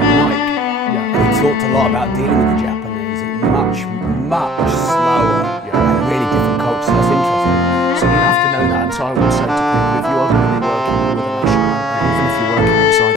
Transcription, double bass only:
0, 0, Header, 1, 2, 480
1, 0, Start_track
1, 0, Key_signature, 2, "major"
1, 0, Tempo, 570885
1, 13, Time_signature, 4, 2, 24, 8
1, 3863, Key_signature, -1, "minor"
1, 11063, End_track
2, 0, Start_track
2, 0, Title_t, "Double bass"
2, 0, Program_c, 0, 43
2, 9, Note_on_c, 0, 33, 94
2, 213, Note_off_c, 0, 33, 0
2, 974, Note_on_c, 0, 33, 95
2, 1175, Note_off_c, 0, 33, 0
2, 1452, Note_on_c, 0, 28, 63
2, 1654, Note_off_c, 0, 28, 0
2, 1692, Note_on_c, 0, 36, 60
2, 1922, Note_off_c, 0, 36, 0
2, 1927, Note_on_c, 0, 38, 88
2, 2132, Note_off_c, 0, 38, 0
2, 2900, Note_on_c, 0, 33, 86
2, 3101, Note_off_c, 0, 33, 0
2, 3384, Note_on_c, 0, 38, 58
2, 3585, Note_off_c, 0, 38, 0
2, 3864, Note_on_c, 0, 38, 92
2, 4066, Note_off_c, 0, 38, 0
2, 4345, Note_on_c, 0, 33, 60
2, 4548, Note_off_c, 0, 33, 0
2, 4830, Note_on_c, 0, 38, 90
2, 5031, Note_off_c, 0, 38, 0
2, 5303, Note_on_c, 0, 33, 62
2, 5507, Note_off_c, 0, 33, 0
2, 5784, Note_on_c, 0, 34, 94
2, 5988, Note_off_c, 0, 34, 0
2, 6263, Note_on_c, 0, 29, 61
2, 6467, Note_off_c, 0, 29, 0
2, 6739, Note_on_c, 0, 34, 93
2, 6944, Note_off_c, 0, 34, 0
2, 7214, Note_on_c, 0, 29, 67
2, 7421, Note_off_c, 0, 29, 0
2, 7703, Note_on_c, 0, 34, 94
2, 7904, Note_off_c, 0, 34, 0
2, 8181, Note_on_c, 0, 34, 64
2, 8382, Note_off_c, 0, 34, 0
2, 8654, Note_on_c, 0, 34, 97
2, 8858, Note_off_c, 0, 34, 0
2, 9138, Note_on_c, 0, 34, 64
2, 9340, Note_off_c, 0, 34, 0
2, 9608, Note_on_c, 0, 33, 94
2, 9815, Note_off_c, 0, 33, 0
2, 10092, Note_on_c, 0, 28, 59
2, 10296, Note_off_c, 0, 28, 0
2, 10577, Note_on_c, 0, 33, 93
2, 10779, Note_off_c, 0, 33, 0
2, 11063, End_track
0, 0, End_of_file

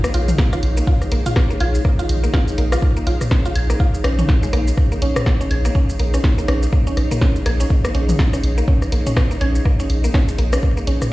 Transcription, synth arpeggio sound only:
0, 0, Header, 1, 2, 480
1, 0, Start_track
1, 0, Key_signature, -5, "minor"
1, 0, Tempo, 487805
1, 859, Time_signature, 4, 2, 24, 8
1, 10944, End_track
2, 0, Start_track
2, 0, Title_t, "Synth arpeggio sound"
2, 0, Program_c, 0, 84
2, 40, Note_on_c, 0, 58, 80
2, 60, Note_off_c, 0, 58, 0
2, 139, Note_on_c, 0, 65, 101
2, 165, Note_off_c, 0, 65, 0
2, 379, Note_on_c, 0, 58, 87
2, 405, Note_off_c, 0, 58, 0
2, 520, Note_on_c, 0, 65, 102
2, 540, Note_off_c, 0, 65, 0
2, 760, Note_on_c, 0, 58, 74
2, 779, Note_off_c, 0, 58, 0
2, 859, Note_on_c, 0, 65, 100
2, 885, Note_off_c, 0, 65, 0
2, 1100, Note_on_c, 0, 58, 76
2, 1125, Note_off_c, 0, 58, 0
2, 1241, Note_on_c, 0, 65, 103
2, 1261, Note_off_c, 0, 65, 0
2, 1480, Note_on_c, 0, 58, 77
2, 1499, Note_off_c, 0, 58, 0
2, 1579, Note_on_c, 0, 65, 106
2, 1604, Note_off_c, 0, 65, 0
2, 1818, Note_on_c, 0, 58, 86
2, 1844, Note_off_c, 0, 58, 0
2, 1959, Note_on_c, 0, 65, 105
2, 1979, Note_off_c, 0, 65, 0
2, 2199, Note_on_c, 0, 58, 78
2, 2219, Note_off_c, 0, 58, 0
2, 2298, Note_on_c, 0, 65, 104
2, 2324, Note_off_c, 0, 65, 0
2, 2538, Note_on_c, 0, 58, 73
2, 2564, Note_off_c, 0, 58, 0
2, 2679, Note_on_c, 0, 65, 95
2, 2699, Note_off_c, 0, 65, 0
2, 2919, Note_on_c, 0, 58, 81
2, 2939, Note_off_c, 0, 58, 0
2, 3019, Note_on_c, 0, 65, 102
2, 3044, Note_off_c, 0, 65, 0
2, 3258, Note_on_c, 0, 58, 83
2, 3284, Note_off_c, 0, 58, 0
2, 3400, Note_on_c, 0, 65, 101
2, 3419, Note_off_c, 0, 65, 0
2, 3639, Note_on_c, 0, 58, 79
2, 3659, Note_off_c, 0, 58, 0
2, 3739, Note_on_c, 0, 65, 98
2, 3764, Note_off_c, 0, 65, 0
2, 3979, Note_on_c, 0, 61, 78
2, 4042, Note_off_c, 0, 61, 0
2, 4119, Note_on_c, 0, 61, 75
2, 4164, Note_off_c, 0, 61, 0
2, 4359, Note_on_c, 0, 56, 73
2, 4379, Note_off_c, 0, 56, 0
2, 4458, Note_on_c, 0, 58, 103
2, 4501, Note_off_c, 0, 58, 0
2, 4840, Note_on_c, 0, 58, 80
2, 4859, Note_off_c, 0, 58, 0
2, 4939, Note_on_c, 0, 61, 79
2, 5002, Note_off_c, 0, 61, 0
2, 5179, Note_on_c, 0, 58, 84
2, 5204, Note_off_c, 0, 58, 0
2, 5320, Note_on_c, 0, 61, 78
2, 5364, Note_off_c, 0, 61, 0
2, 5559, Note_on_c, 0, 58, 79
2, 5579, Note_off_c, 0, 58, 0
2, 5658, Note_on_c, 0, 61, 87
2, 5722, Note_off_c, 0, 61, 0
2, 5898, Note_on_c, 0, 58, 76
2, 5924, Note_off_c, 0, 58, 0
2, 6040, Note_on_c, 0, 61, 78
2, 6085, Note_off_c, 0, 61, 0
2, 6280, Note_on_c, 0, 58, 76
2, 6300, Note_off_c, 0, 58, 0
2, 6379, Note_on_c, 0, 61, 73
2, 6442, Note_off_c, 0, 61, 0
2, 6618, Note_on_c, 0, 58, 82
2, 6644, Note_off_c, 0, 58, 0
2, 6760, Note_on_c, 0, 61, 80
2, 6804, Note_off_c, 0, 61, 0
2, 6999, Note_on_c, 0, 58, 80
2, 7019, Note_off_c, 0, 58, 0
2, 7098, Note_on_c, 0, 61, 82
2, 7162, Note_off_c, 0, 61, 0
2, 7339, Note_on_c, 0, 58, 82
2, 7364, Note_off_c, 0, 58, 0
2, 7480, Note_on_c, 0, 61, 76
2, 7524, Note_off_c, 0, 61, 0
2, 7720, Note_on_c, 0, 58, 80
2, 7740, Note_off_c, 0, 58, 0
2, 7819, Note_on_c, 0, 61, 72
2, 7882, Note_off_c, 0, 61, 0
2, 8059, Note_on_c, 0, 58, 84
2, 8084, Note_off_c, 0, 58, 0
2, 8200, Note_on_c, 0, 61, 75
2, 8245, Note_off_c, 0, 61, 0
2, 8440, Note_on_c, 0, 58, 77
2, 8460, Note_off_c, 0, 58, 0
2, 8539, Note_on_c, 0, 61, 82
2, 8603, Note_off_c, 0, 61, 0
2, 8779, Note_on_c, 0, 58, 71
2, 8805, Note_off_c, 0, 58, 0
2, 8921, Note_on_c, 0, 61, 75
2, 8965, Note_off_c, 0, 61, 0
2, 9160, Note_on_c, 0, 58, 73
2, 9180, Note_off_c, 0, 58, 0
2, 9259, Note_on_c, 0, 61, 81
2, 9323, Note_off_c, 0, 61, 0
2, 9500, Note_on_c, 0, 58, 87
2, 9525, Note_off_c, 0, 58, 0
2, 9640, Note_on_c, 0, 61, 81
2, 9685, Note_off_c, 0, 61, 0
2, 9880, Note_on_c, 0, 58, 76
2, 9900, Note_off_c, 0, 58, 0
2, 9979, Note_on_c, 0, 61, 89
2, 10043, Note_off_c, 0, 61, 0
2, 10219, Note_on_c, 0, 58, 75
2, 10244, Note_off_c, 0, 58, 0
2, 10359, Note_on_c, 0, 61, 75
2, 10404, Note_off_c, 0, 61, 0
2, 10600, Note_on_c, 0, 58, 77
2, 10619, Note_off_c, 0, 58, 0
2, 10698, Note_on_c, 0, 61, 75
2, 10762, Note_off_c, 0, 61, 0
2, 10944, End_track
0, 0, End_of_file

